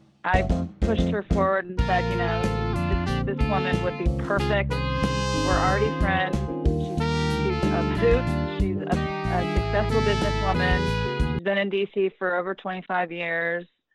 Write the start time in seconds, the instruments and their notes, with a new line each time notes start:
0.33 fingered electric bass F#1, tine electric piano F#3 B3 C#4 C#5 E5 F#5, kick, snare
0.49 fingered electric bass F2, tine electric piano F3 A3 C4 C5 D#5 F5, kick, snare
0.82 fingered electric bass F2, tine electric piano F3 A3 C4 C5 D#5 F5, kick, snare
0.97 fingered electric bass F2, tine electric piano F3 A3 C4 C5 D#5 F5, kick, snare
1.30 fingered electric bass F2, tine electric piano F3 A3 C4 C5 D#5 F5, kick, snare
1.77 fingered electric bass A#1, tine electric piano D3 A#3 C4 A#4, overdriven electric guitar F4, trumpet A#4, kick, crash
2.11 fingered electric bass A1, closed hi-hat
2.27 overdriven electric guitar F4, trumpet A4
2.42 fingered electric bass A1, tine electric piano D3 A#3 C4 F4, snare, closed hi-hat
2.74 fingered electric bass F2, overdriven electric guitar D4, trumpet F4, closed hi-hat
2.92 kick
3.06 fingered electric bass A#1, tine electric piano D3 A#3 C4 C5, overdriven electric guitar D4, trumpet G4, closed hi-hat
3.39 fingered electric bass D2, overdriven electric guitar F4, trumpet A4, kick, closed hi-hat
3.57 tine electric piano D3 A#3 C4 A4
3.72 fingered electric bass A#1, snare, closed hi-hat
4.05 fingered electric bass C#2, tine electric piano D#3 C4 C#4 F4, kick, open hi-hat
4.23 snare
4.37 fingered electric bass C#2, trumpet G#4, closed hi-hat
4.41 overdriven electric guitar F4
4.69 fingered electric bass C2, tine electric piano D#3 C4 C#4 G#4, overdriven electric guitar G#4, trumpet C5, closed hi-hat
5.02 fingered electric bass C2, snare, closed hi-hat
5.21 snare
5.34 fingered electric bass G#1, tine electric piano D#3 C4 C#4 D#4, open hi-hat
5.52 kick, snare
5.67 fingered electric bass C#2, closed hi-hat
5.84 tine electric piano D#3 C4 C#4 F4
6.00 fingered electric bass F2, tine electric piano C#5, kick, closed hi-hat
6.33 fingered electric bass C#2, tine electric piano F5, snare, closed hi-hat
6.48 tine electric piano D#3 C4 C#4 F4 G#5
6.64 fingered electric bass D#2, tine electric piano D#3 G3 D4 F4 G5, kick, open hi-hat
6.83 snare
6.97 fingered electric bass D#2, trumpet A#4, closed hi-hat
7.02 overdriven electric guitar G4
7.29 fingered electric bass D2, closed hi-hat
7.50 overdriven electric guitar F4, trumpet A4
7.62 fingered electric bass D2, tine electric piano G3 D4 D#4 G4, snare, closed hi-hat
7.80 snare
7.95 fingered electric bass A#1, overdriven electric guitar D4, trumpet F4, closed hi-hat
8.11 kick, snare
8.26 fingered electric bass D#2, tine electric piano D#3 G3 D4 G4, closed hi-hat
8.60 fingered electric bass G2, kick, closed hi-hat
8.75 tine electric piano D#3 G3 D4 G4
8.92 fingered electric bass D#2, snare, closed hi-hat
8.96 overdriven electric guitar D#4, trumpet G4
9.09 muted fingered electric bass stroke
9.24 fingered electric bass A#1, open hi-hat
9.38 tine electric piano D#3 G3 D4 F4, overdriven electric guitar E4, trumpet G#4
9.56 fingered electric bass A1, kick, closed hi-hat
9.88 fingered electric bass G#1, tine electric piano C#3 A3 B3 A4, overdriven electric guitar E4, trumpet A4, snare, closed hi-hat
10.21 fingered electric bass G#1, snare, closed hi-hat
10.54 fingered electric bass E2, tine electric piano C#3 A3 B3 G#4, overdriven electric guitar G#4, trumpet B4, open hi-hat
10.71 kick
10.87 fingered electric bass A1, closed hi-hat
11.04 tine electric piano C#3 A3 B3 F#4
11.20 fingered electric bass D#2, kick, closed hi-hat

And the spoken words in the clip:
I pushed her forward and said, you know, this this woman would be perfect. We're already friends. She's she's a hoot. She's a, a successful businesswoman. She's been in DC for over 25 years.